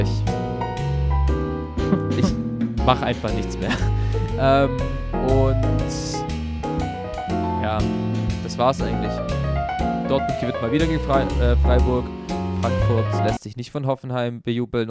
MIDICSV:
0, 0, Header, 1, 5, 480
1, 0, Start_track
1, 0, Key_signature, -6, "minor"
1, 0, Tempo, 500835
1, 1220, Time_signature, 3, 2, 24, 8
1, 12812, End_track
2, 0, Start_track
2, 0, Title_t, "Grand piano"
2, 0, Program_c, 0, 0
2, 0, Note_on_c, 0, 71, 64
2, 0, Note_on_c, 0, 75, 81
2, 218, Note_off_c, 0, 75, 0
2, 226, Note_off_c, 0, 71, 0
2, 260, Note_on_c, 0, 54, 55
2, 261, Note_on_c, 0, 70, 52
2, 261, Note_on_c, 0, 78, 76
2, 263, Note_on_c, 0, 59, 59
2, 265, Note_on_c, 0, 71, 68
2, 277, Note_on_c, 0, 75, 68
2, 572, Note_off_c, 0, 75, 0
2, 574, Note_off_c, 0, 78, 0
2, 585, Note_on_c, 0, 82, 92
2, 589, Note_on_c, 0, 78, 70
2, 1002, Note_off_c, 0, 54, 0
2, 1002, Note_off_c, 0, 70, 0
2, 1003, Note_off_c, 0, 59, 0
2, 1004, Note_off_c, 0, 71, 0
2, 1034, Note_off_c, 0, 78, 0
2, 1059, Note_on_c, 0, 83, 77
2, 1068, Note_on_c, 0, 79, 63
2, 1080, Note_off_c, 0, 82, 0
2, 1225, Note_on_c, 0, 59, 57
2, 1226, Note_on_c, 0, 51, 61
2, 1232, Note_on_c, 0, 61, 56
2, 1234, Note_on_c, 0, 67, 71
2, 1517, Note_off_c, 0, 51, 0
2, 1517, Note_off_c, 0, 59, 0
2, 1520, Note_off_c, 0, 61, 0
2, 1521, Note_off_c, 0, 67, 0
2, 1706, Note_on_c, 0, 59, 56
2, 1708, Note_on_c, 0, 61, 49
2, 1709, Note_on_c, 0, 51, 61
2, 1713, Note_on_c, 0, 67, 73
2, 2139, Note_off_c, 0, 83, 0
2, 2144, Note_off_c, 0, 79, 0
2, 2445, Note_off_c, 0, 59, 0
2, 2446, Note_off_c, 0, 61, 0
2, 2447, Note_off_c, 0, 51, 0
2, 2449, Note_off_c, 0, 67, 0
2, 2666, Note_on_c, 0, 54, 54
2, 2673, Note_on_c, 0, 61, 49
2, 2673, Note_on_c, 0, 65, 51
2, 2678, Note_on_c, 0, 68, 65
2, 2958, Note_off_c, 0, 54, 0
2, 2961, Note_off_c, 0, 65, 0
2, 2962, Note_off_c, 0, 61, 0
2, 2964, Note_off_c, 0, 68, 0
2, 3148, Note_on_c, 0, 54, 47
2, 3149, Note_on_c, 0, 65, 47
2, 3151, Note_on_c, 0, 61, 45
2, 3152, Note_on_c, 0, 70, 52
2, 3658, Note_on_c, 0, 68, 65
2, 3887, Note_off_c, 0, 54, 0
2, 3888, Note_off_c, 0, 65, 0
2, 3889, Note_off_c, 0, 61, 0
2, 3889, Note_off_c, 0, 70, 0
2, 3958, Note_off_c, 0, 68, 0
2, 3967, Note_on_c, 0, 69, 64
2, 4108, Note_off_c, 0, 69, 0
2, 4131, Note_on_c, 0, 70, 63
2, 4435, Note_off_c, 0, 70, 0
2, 4443, Note_on_c, 0, 71, 86
2, 4586, Note_off_c, 0, 71, 0
2, 4606, Note_on_c, 0, 73, 74
2, 4912, Note_off_c, 0, 73, 0
2, 4916, Note_on_c, 0, 54, 76
2, 4919, Note_on_c, 0, 64, 62
2, 4920, Note_on_c, 0, 58, 64
2, 4923, Note_on_c, 0, 68, 75
2, 4925, Note_on_c, 0, 75, 77
2, 5052, Note_off_c, 0, 54, 0
2, 5053, Note_off_c, 0, 64, 0
2, 5054, Note_off_c, 0, 58, 0
2, 5055, Note_off_c, 0, 68, 0
2, 5068, Note_off_c, 0, 75, 0
2, 5090, Note_on_c, 0, 76, 89
2, 5392, Note_on_c, 0, 51, 76
2, 5393, Note_on_c, 0, 59, 63
2, 5395, Note_off_c, 0, 76, 0
2, 5395, Note_on_c, 0, 68, 77
2, 5398, Note_on_c, 0, 61, 64
2, 5399, Note_on_c, 0, 75, 85
2, 5544, Note_off_c, 0, 75, 0
2, 5565, Note_on_c, 0, 73, 72
2, 5868, Note_off_c, 0, 68, 0
2, 5873, Note_off_c, 0, 73, 0
2, 5882, Note_on_c, 0, 68, 99
2, 5971, Note_off_c, 0, 68, 0
2, 5996, Note_off_c, 0, 51, 0
2, 5996, Note_off_c, 0, 59, 0
2, 5998, Note_off_c, 0, 61, 0
2, 6352, Note_on_c, 0, 51, 67
2, 6355, Note_on_c, 0, 59, 64
2, 6355, Note_on_c, 0, 68, 79
2, 6358, Note_on_c, 0, 61, 63
2, 6491, Note_off_c, 0, 51, 0
2, 6492, Note_off_c, 0, 59, 0
2, 6492, Note_off_c, 0, 68, 0
2, 6494, Note_off_c, 0, 61, 0
2, 6531, Note_on_c, 0, 78, 88
2, 6649, Note_on_c, 0, 71, 60
2, 6677, Note_off_c, 0, 78, 0
2, 6749, Note_on_c, 0, 75, 80
2, 6817, Note_off_c, 0, 71, 0
2, 6864, Note_off_c, 0, 75, 0
2, 6878, Note_on_c, 0, 78, 86
2, 6968, Note_off_c, 0, 78, 0
2, 6989, Note_on_c, 0, 53, 57
2, 6990, Note_on_c, 0, 57, 56
2, 6993, Note_on_c, 0, 63, 54
2, 6995, Note_on_c, 0, 66, 64
2, 7003, Note_on_c, 0, 77, 68
2, 7126, Note_on_c, 0, 81, 80
2, 7154, Note_off_c, 0, 77, 0
2, 7231, Note_off_c, 0, 81, 0
2, 7282, Note_off_c, 0, 53, 0
2, 7282, Note_off_c, 0, 57, 0
2, 7283, Note_off_c, 0, 63, 0
2, 7285, Note_off_c, 0, 66, 0
2, 7469, Note_on_c, 0, 53, 53
2, 7473, Note_on_c, 0, 57, 46
2, 7473, Note_on_c, 0, 63, 49
2, 7476, Note_on_c, 0, 66, 54
2, 8209, Note_off_c, 0, 53, 0
2, 8211, Note_off_c, 0, 57, 0
2, 8211, Note_off_c, 0, 63, 0
2, 8212, Note_off_c, 0, 66, 0
2, 8435, Note_on_c, 0, 53, 61
2, 8436, Note_on_c, 0, 68, 62
2, 8437, Note_on_c, 0, 58, 54
2, 8437, Note_on_c, 0, 61, 54
2, 8561, Note_on_c, 0, 78, 79
2, 8669, Note_on_c, 0, 75, 103
2, 8733, Note_off_c, 0, 78, 0
2, 8784, Note_off_c, 0, 75, 0
2, 8796, Note_on_c, 0, 74, 84
2, 8886, Note_off_c, 0, 74, 0
2, 8928, Note_on_c, 0, 73, 78
2, 9046, Note_on_c, 0, 75, 92
2, 9075, Note_off_c, 0, 73, 0
2, 9159, Note_on_c, 0, 77, 85
2, 9171, Note_off_c, 0, 53, 0
2, 9172, Note_off_c, 0, 58, 0
2, 9172, Note_off_c, 0, 61, 0
2, 9172, Note_off_c, 0, 68, 0
2, 9215, Note_off_c, 0, 75, 0
2, 9269, Note_off_c, 0, 77, 0
2, 9285, Note_on_c, 0, 78, 106
2, 9371, Note_off_c, 0, 78, 0
2, 9386, Note_on_c, 0, 53, 69
2, 9391, Note_on_c, 0, 58, 60
2, 9393, Note_on_c, 0, 61, 59
2, 9395, Note_on_c, 0, 68, 68
2, 9405, Note_on_c, 0, 77, 79
2, 9515, Note_off_c, 0, 68, 0
2, 9529, Note_on_c, 0, 68, 50
2, 9553, Note_off_c, 0, 77, 0
2, 9630, Note_on_c, 0, 73, 77
2, 9679, Note_off_c, 0, 53, 0
2, 9681, Note_off_c, 0, 58, 0
2, 9682, Note_off_c, 0, 61, 0
2, 9696, Note_off_c, 0, 68, 0
2, 9744, Note_off_c, 0, 73, 0
2, 9760, Note_on_c, 0, 77, 90
2, 9848, Note_off_c, 0, 77, 0
2, 9874, Note_on_c, 0, 76, 75
2, 9994, Note_on_c, 0, 74, 76
2, 10027, Note_off_c, 0, 76, 0
2, 10105, Note_on_c, 0, 73, 92
2, 10168, Note_off_c, 0, 74, 0
2, 10221, Note_off_c, 0, 73, 0
2, 10239, Note_on_c, 0, 70, 87
2, 10327, Note_off_c, 0, 70, 0
2, 10366, Note_on_c, 0, 71, 75
2, 10681, Note_on_c, 0, 68, 85
2, 10683, Note_on_c, 0, 54, 80
2, 10684, Note_on_c, 0, 61, 70
2, 10686, Note_on_c, 0, 62, 68
2, 10813, Note_off_c, 0, 68, 0
2, 10814, Note_off_c, 0, 54, 0
2, 10814, Note_off_c, 0, 61, 0
2, 10816, Note_off_c, 0, 62, 0
2, 11157, Note_on_c, 0, 54, 71
2, 11159, Note_on_c, 0, 61, 65
2, 11159, Note_on_c, 0, 65, 67
2, 11161, Note_on_c, 0, 68, 76
2, 11274, Note_off_c, 0, 71, 0
2, 11753, Note_off_c, 0, 54, 0
2, 11754, Note_off_c, 0, 61, 0
2, 11754, Note_off_c, 0, 65, 0
2, 11755, Note_off_c, 0, 68, 0
2, 11782, Note_on_c, 0, 54, 59
2, 11782, Note_on_c, 0, 61, 47
2, 11784, Note_on_c, 0, 65, 49
2, 11790, Note_on_c, 0, 68, 66
2, 12158, Note_on_c, 0, 72, 87
2, 12243, Note_off_c, 0, 72, 0
2, 12284, Note_on_c, 0, 73, 90
2, 12362, Note_on_c, 0, 71, 77
2, 12376, Note_off_c, 0, 73, 0
2, 12413, Note_off_c, 0, 71, 0
2, 12437, Note_on_c, 0, 73, 90
2, 12511, Note_on_c, 0, 75, 88
2, 12519, Note_off_c, 0, 54, 0
2, 12519, Note_off_c, 0, 61, 0
2, 12520, Note_off_c, 0, 65, 0
2, 12523, Note_off_c, 0, 68, 0
2, 12581, Note_on_c, 0, 54, 76
2, 12583, Note_on_c, 0, 68, 83
2, 12584, Note_on_c, 0, 61, 63
2, 12587, Note_on_c, 0, 65, 64
2, 12588, Note_off_c, 0, 73, 0
2, 12620, Note_off_c, 0, 75, 0
2, 12637, Note_on_c, 0, 77, 84
2, 12719, Note_off_c, 0, 54, 0
2, 12721, Note_off_c, 0, 61, 0
2, 12721, Note_off_c, 0, 68, 0
2, 12722, Note_off_c, 0, 77, 0
2, 12723, Note_off_c, 0, 65, 0
2, 12763, Note_on_c, 0, 78, 89
2, 12812, Note_off_c, 0, 78, 0
2, 12812, End_track
3, 0, Start_track
3, 0, Title_t, "Upright bass"
3, 0, Program_c, 1, 32
3, 0, Note_on_c, 1, 32, 73
3, 243, Note_off_c, 1, 32, 0
3, 253, Note_on_c, 1, 34, 93
3, 722, Note_off_c, 1, 34, 0
3, 734, Note_on_c, 1, 37, 84
3, 1203, Note_off_c, 1, 37, 0
3, 1223, Note_on_c, 1, 39, 72
3, 1688, Note_off_c, 1, 39, 0
3, 1703, Note_on_c, 1, 43, 86
3, 2168, Note_off_c, 1, 43, 0
3, 2182, Note_on_c, 1, 46, 83
3, 2648, Note_off_c, 1, 46, 0
3, 2661, Note_on_c, 1, 39, 67
3, 3127, Note_off_c, 1, 39, 0
3, 3149, Note_on_c, 1, 34, 82
3, 3612, Note_off_c, 1, 34, 0
3, 3635, Note_on_c, 1, 32, 74
3, 4095, Note_off_c, 1, 32, 0
3, 4108, Note_on_c, 1, 30, 65
3, 4572, Note_off_c, 1, 30, 0
3, 4587, Note_on_c, 1, 28, 80
3, 5052, Note_off_c, 1, 28, 0
3, 5067, Note_on_c, 1, 32, 75
3, 5532, Note_off_c, 1, 32, 0
3, 5543, Note_on_c, 1, 35, 68
3, 6011, Note_off_c, 1, 35, 0
3, 6022, Note_on_c, 1, 39, 94
3, 6328, Note_off_c, 1, 39, 0
3, 6490, Note_on_c, 1, 42, 76
3, 6802, Note_off_c, 1, 42, 0
3, 6974, Note_on_c, 1, 41, 75
3, 7446, Note_off_c, 1, 41, 0
3, 7463, Note_on_c, 1, 45, 91
3, 7920, Note_off_c, 1, 45, 0
3, 7926, Note_on_c, 1, 41, 82
3, 8401, Note_off_c, 1, 41, 0
3, 8415, Note_on_c, 1, 34, 77
3, 8886, Note_off_c, 1, 34, 0
3, 8891, Note_on_c, 1, 37, 81
3, 9201, Note_off_c, 1, 37, 0
3, 9378, Note_on_c, 1, 39, 86
3, 9846, Note_off_c, 1, 39, 0
3, 9861, Note_on_c, 1, 40, 75
3, 10327, Note_off_c, 1, 40, 0
3, 10341, Note_on_c, 1, 35, 89
3, 10807, Note_off_c, 1, 35, 0
3, 10825, Note_on_c, 1, 37, 83
3, 11288, Note_off_c, 1, 37, 0
3, 11303, Note_on_c, 1, 39, 75
3, 11766, Note_off_c, 1, 39, 0
3, 11775, Note_on_c, 1, 42, 83
3, 12241, Note_off_c, 1, 42, 0
3, 12256, Note_on_c, 1, 44, 91
3, 12721, Note_off_c, 1, 44, 0
3, 12738, Note_on_c, 1, 46, 84
3, 12812, Note_off_c, 1, 46, 0
3, 12812, End_track
4, 0, Start_track
4, 0, Title_t, "Muted upright bass strokes"
4, 6822, Note_on_c, 9, 29, 38
4, 6918, Note_off_c, 9, 29, 0
4, 9218, Note_on_c, 9, 29, 41
4, 9314, Note_off_c, 9, 29, 0
4, 12812, End_track
5, 0, Start_track
5, 0, Title_t, "Drums"
5, 257, Note_on_c, 9, 44, 63
5, 257, Note_on_c, 9, 51, 65
5, 352, Note_off_c, 9, 44, 0
5, 352, Note_off_c, 9, 51, 0
5, 737, Note_on_c, 9, 51, 60
5, 833, Note_off_c, 9, 51, 0
5, 1221, Note_on_c, 9, 51, 47
5, 1317, Note_off_c, 9, 51, 0
5, 1696, Note_on_c, 9, 38, 50
5, 1792, Note_off_c, 9, 38, 0
5, 2015, Note_on_c, 9, 38, 65
5, 2110, Note_off_c, 9, 38, 0
5, 2174, Note_on_c, 9, 44, 62
5, 2174, Note_on_c, 9, 48, 69
5, 2270, Note_off_c, 9, 44, 0
5, 2270, Note_off_c, 9, 48, 0
5, 2501, Note_on_c, 9, 48, 84
5, 2596, Note_off_c, 9, 48, 0
5, 2658, Note_on_c, 9, 49, 57
5, 2662, Note_on_c, 9, 36, 56
5, 2754, Note_off_c, 9, 49, 0
5, 2758, Note_off_c, 9, 36, 0
5, 2986, Note_on_c, 9, 38, 43
5, 3082, Note_off_c, 9, 38, 0
5, 3141, Note_on_c, 9, 44, 55
5, 3141, Note_on_c, 9, 51, 70
5, 3237, Note_off_c, 9, 44, 0
5, 3237, Note_off_c, 9, 51, 0
5, 3469, Note_on_c, 9, 51, 43
5, 3564, Note_off_c, 9, 51, 0
5, 3625, Note_on_c, 9, 51, 56
5, 3720, Note_off_c, 9, 51, 0
5, 3951, Note_on_c, 9, 51, 43
5, 4047, Note_off_c, 9, 51, 0
5, 4103, Note_on_c, 9, 51, 45
5, 4199, Note_off_c, 9, 51, 0
5, 4585, Note_on_c, 9, 51, 55
5, 4681, Note_off_c, 9, 51, 0
5, 5064, Note_on_c, 9, 44, 46
5, 5064, Note_on_c, 9, 51, 61
5, 5159, Note_off_c, 9, 44, 0
5, 5159, Note_off_c, 9, 51, 0
5, 5395, Note_on_c, 9, 51, 46
5, 5490, Note_off_c, 9, 51, 0
5, 5547, Note_on_c, 9, 51, 57
5, 5643, Note_off_c, 9, 51, 0
5, 6031, Note_on_c, 9, 44, 51
5, 6031, Note_on_c, 9, 51, 71
5, 6127, Note_off_c, 9, 44, 0
5, 6127, Note_off_c, 9, 51, 0
5, 6358, Note_on_c, 9, 51, 44
5, 6454, Note_off_c, 9, 51, 0
5, 6512, Note_on_c, 9, 51, 54
5, 6608, Note_off_c, 9, 51, 0
5, 6839, Note_on_c, 9, 51, 40
5, 6935, Note_off_c, 9, 51, 0
5, 6991, Note_on_c, 9, 51, 52
5, 7087, Note_off_c, 9, 51, 0
5, 7471, Note_on_c, 9, 44, 59
5, 7471, Note_on_c, 9, 51, 71
5, 7567, Note_off_c, 9, 44, 0
5, 7567, Note_off_c, 9, 51, 0
5, 7794, Note_on_c, 9, 38, 47
5, 7890, Note_off_c, 9, 38, 0
5, 7951, Note_on_c, 9, 44, 67
5, 7951, Note_on_c, 9, 51, 65
5, 8046, Note_off_c, 9, 44, 0
5, 8046, Note_off_c, 9, 51, 0
5, 8426, Note_on_c, 9, 51, 56
5, 8522, Note_off_c, 9, 51, 0
5, 8901, Note_on_c, 9, 44, 52
5, 8901, Note_on_c, 9, 51, 64
5, 8997, Note_off_c, 9, 44, 0
5, 8997, Note_off_c, 9, 51, 0
5, 9381, Note_on_c, 9, 51, 58
5, 9476, Note_off_c, 9, 51, 0
5, 9860, Note_on_c, 9, 51, 61
5, 9956, Note_off_c, 9, 51, 0
5, 10344, Note_on_c, 9, 44, 61
5, 10344, Note_on_c, 9, 51, 75
5, 10440, Note_off_c, 9, 44, 0
5, 10440, Note_off_c, 9, 51, 0
5, 10668, Note_on_c, 9, 51, 49
5, 10764, Note_off_c, 9, 51, 0
5, 10826, Note_on_c, 9, 51, 62
5, 10921, Note_off_c, 9, 51, 0
5, 11300, Note_on_c, 9, 51, 54
5, 11396, Note_off_c, 9, 51, 0
5, 11775, Note_on_c, 9, 44, 53
5, 11775, Note_on_c, 9, 51, 65
5, 11871, Note_off_c, 9, 44, 0
5, 11871, Note_off_c, 9, 51, 0
5, 12101, Note_on_c, 9, 51, 77
5, 12197, Note_off_c, 9, 51, 0
5, 12730, Note_on_c, 9, 51, 57
5, 12812, Note_off_c, 9, 51, 0
5, 12812, End_track
0, 0, End_of_file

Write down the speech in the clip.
Ich, ich mache einfach nichts mehr. ähm, und ja, das war's eigentlich. Dortmund gewinnt mal wieder gegen Fre äh, Freiburg. Frankfurt lässt sich nicht von Hoffenheim bejubeln.